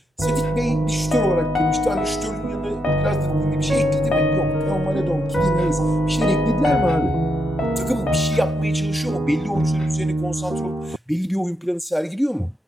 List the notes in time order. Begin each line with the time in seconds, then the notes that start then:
0.19 G#1 B4
0.69 D#3
1.11 B3 D#5
1.55 D#3 F#5
1.97 G#4 E5
2.43 B3
2.85 G1 D#5
3.30 D#3
3.70 C#4 C#5
4.11 D#3 D#5
4.54 A#4
4.94 C#4
5.34 G#1 B4
5.79 D#3
6.21 B3 G#4 D#5
6.65 C#2 F#5
7.14 E3
7.59 A#3 A#4 E5
8.07 D#2 D#5
8.59 D#3
9.08 B3 G#4
9.55 D#2
10.02 D#3
10.50 A#3 G4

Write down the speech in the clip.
Sadik Bey bir şütör olarak girmişti. Hani şütörlüğün yanına biraz driblingde bir şey ekledi mi? Yok. Theo Maledon, Killian Hayes bir şeyler eklediler mi abi? Takım bir şey yapmaya çalışıyor mu? Belli oyuncuların üzerine konsantre olup belli bir oyun planı sergiliyor mu?